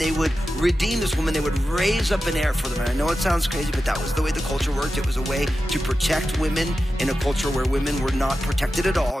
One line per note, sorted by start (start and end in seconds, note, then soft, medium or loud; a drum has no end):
0.00 0.13 E3 loud
0.00 9.11 F#3 medium
0.00 0.71 F#4 medium
0.00 open hi-hat loud
0.04 0.11 D1 loud
0.15 0.22 E1 medium
0.15 0.24 E3 loud
0.15 closed hi-hat medium
0.26 kick loud
0.26 snare loud
0.26 closed hi-hat medium
0.37 0.44 E1 medium
0.37 0.45 G3 loud
0.37 closed hi-hat soft
0.47 0.55 E1 loud
0.47 0.53 E4 loud
0.47 open hi-hat loud
0.58 0.65 E1 medium
0.58 0.62 E3 medium
0.58 closed hi-hat medium
0.69 4.19 B4 medium
0.69 kick loud
0.69 closed hi-hat medium
0.80 0.87 E1 medium
0.80 0.86 E3 loud
0.91 0.98 E1 loud
0.91 open hi-hat loud
1.02 1.09 E1 medium
1.02 1.08 E3 medium
1.02 closed hi-hat medium
1.13 1.19 E3 medium
1.13 kick loud
1.13 snare loud
1.13 closed hi-hat medium
1.24 1.31 E1 medium
1.24 1.32 G3 loud
1.34 1.42 E1 loud
1.34 1.40 E3 loud
1.34 open hi-hat medium
1.45 1.52 E1 medium
1.45 1.58 F#3 medium
1.45 closed hi-hat medium
1.56 1.62 E3 medium
1.56 kick loud
1.56 closed hi-hat medium
1.67 1.74 E1 medium
1.78 1.85 D1 loud
1.78 1.87 E3 loud
1.78 open hi-hat loud
1.89 1.96 E1 medium
1.89 1.98 E3 loud
1.89 closed hi-hat medium
2.00 kick loud
2.00 snare loud
2.00 closed hi-hat medium
2.11 2.18 E1 medium
2.11 2.19 G3 loud
2.11 closed hi-hat soft
2.21 2.28 E1 loud
2.21 2.27 E4 loud
2.21 open hi-hat loud
2.32 2.39 E1 medium
2.32 2.36 E3 medium
2.32 closed hi-hat medium
2.43 kick loud
2.43 closed hi-hat medium
2.54 2.61 E1 medium
2.54 2.60 E3 loud
2.65 2.72 E1 loud
2.65 open hi-hat loud
2.76 2.83 E1 loud
2.76 2.82 E3 medium
2.76 closed hi-hat medium
2.87 2.92 E3 medium
2.87 kick loud
2.87 snare loud
2.87 closed hi-hat medium
2.97 3.05 E1 medium
2.97 3.06 G3 loud
3.08 3.15 E1 loud
3.08 3.14 E3 loud
3.08 open hi-hat medium
3.19 3.26 E1 medium
3.19 3.32 F#3 medium
3.19 closed hi-hat soft
3.30 3.36 E3 medium
3.30 kick loud
3.30 closed hi-hat medium
3.41 3.48 E1 medium
3.52 3.59 E1 loud
3.52 3.61 E3 loud
3.52 open hi-hat loud
3.63 3.70 E1 medium
3.63 3.69 E3 medium
3.63 closed hi-hat medium
3.74 3.79 E3 loud
3.74 kick loud
3.74 snare loud
3.74 closed hi-hat medium
3.84 3.92 E1 medium
3.84 3.93 E3 loud
3.84 closed hi-hat soft
3.95 4.02 E1 loud
3.95 4.08 E3 loud
3.95 open hi-hat loud
3.95 zap medium
4.06 4.13 E1 medium
4.06 4.12 D3 medium
4.06 closed hi-hat medium
4.17 7.67 F#4 medium
4.17 kick loud
4.17 closed hi-hat medium
4.28 4.35 E1 medium
4.28 4.34 E3 loud
4.39 4.46 E1 loud
4.39 open hi-hat loud
4.50 4.57 E1 medium
4.50 4.55 D3 medium
4.50 closed hi-hat medium
4.61 4.66 E3 medium
4.61 kick loud
4.61 snare loud
4.61 closed hi-hat medium
4.71 4.78 E1 medium
4.71 4.80 G3 loud
4.82 4.89 E1 loud
4.82 4.88 E3 loud
4.82 open hi-hat medium
4.93 5.00 E1 medium
4.93 5.06 F#3 medium
4.93 closed hi-hat soft
5.04 5.10 E3 medium
5.04 kick loud
5.04 closed hi-hat medium
5.15 5.22 E1 medium
5.26 5.33 D1 loud
5.26 5.35 E3 loud
5.26 open hi-hat loud
5.37 5.44 E1 medium
5.37 5.45 E3 loud
5.37 closed hi-hat medium
5.47 kick loud
5.47 snare loud
5.47 closed hi-hat medium
5.58 5.65 E1 medium
5.58 5.67 G3 loud
5.58 closed hi-hat soft
5.69 5.76 E1 loud
5.69 5.75 E4 loud
5.69 open hi-hat loud
5.80 5.87 E1 medium
5.80 5.84 E3 medium
5.80 closed hi-hat medium
5.91 kick loud
5.91 closed hi-hat medium
6.02 6.09 E1 medium
6.02 6.08 E3 loud
6.13 6.20 E1 loud
6.13 open hi-hat loud
6.24 6.31 E1 medium
6.24 6.29 D3 medium
6.24 closed hi-hat medium
6.34 6.40 E3 medium
6.34 kick loud
6.34 snare loud
6.34 closed hi-hat medium
6.45 6.52 E1 medium
6.45 6.54 G3 loud
6.56 6.63 E1 loud
6.56 6.62 E3 loud
6.56 open hi-hat medium
6.67 6.74 E1 medium
6.67 6.79 F#3 medium
6.67 closed hi-hat medium
6.78 6.84 E3 medium
6.78 kick loud
6.78 closed hi-hat medium
6.89 6.96 E1 medium
7.00 7.07 D1 loud
7.00 7.08 E3 loud
7.00 open hi-hat loud
7.11 7.18 E1 medium
7.11 7.19 E3 loud
7.11 closed hi-hat medium
7.21 kick loud
7.21 snare loud
7.21 closed hi-hat medium
7.32 7.39 E1 medium
7.32 7.41 G3 loud
7.32 closed hi-hat soft
7.43 7.50 E1 loud
7.43 7.49 E4 loud
7.43 open hi-hat medium
7.54 7.61 E1 medium
7.54 7.58 E3 medium
7.54 closed hi-hat medium
7.65 9.11 A4 medium
7.65 kick loud
7.65 closed hi-hat medium
7.76 7.83 E1 medium
7.76 7.82 E3 loud
7.87 7.94 E1 loud
7.87 open hi-hat loud
7.97 8.05 E1 medium
7.97 8.03 D3 medium
7.97 closed hi-hat medium
8.08 8.14 E3 medium
8.08 kick loud
8.08 snare loud
8.08 closed hi-hat medium
8.19 8.26 E1 medium
8.19 8.28 G3 loud
8.30 8.37 E1 loud
8.30 8.36 E3 loud
8.30 open hi-hat medium
8.41 8.48 E1 medium
8.41 8.53 F#3 medium
8.41 closed hi-hat medium
8.52 8.58 E3 medium
8.52 kick loud
8.52 closed hi-hat medium
8.63 8.70 E1 medium
8.74 8.81 D1 loud
8.74 8.82 E3 loud
8.74 open hi-hat loud
8.84 8.92 E1 medium
8.84 8.93 E3 loud
8.84 closed hi-hat medium
8.95 kick loud
8.95 snare loud
8.95 closed hi-hat medium
9.06 9.11 E1 medium
9.06 9.11 G3 loud
9.06 closed hi-hat soft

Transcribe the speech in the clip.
they would redeem this woman. They would raise up an heir for them. And I know it sounds crazy, but that was the way the culture worked. It was a way to protect women in a culture where women were not protected at all.